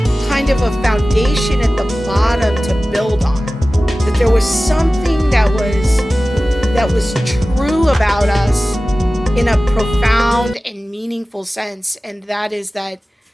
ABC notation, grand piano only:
X:1
M:4/4
L:1/8
Q:"Swing 16ths" 1/4=114
K:G#m
V:1 name="Grand piano"
[A,B,DF]6 [A,B,DEF]2 | [G,B,DE]6 [G,B,DEF]2 | [=G,B,=CE]6 [G,B,CE]2 | [=A,C=DF]8 |
[A,B,DF]8 |]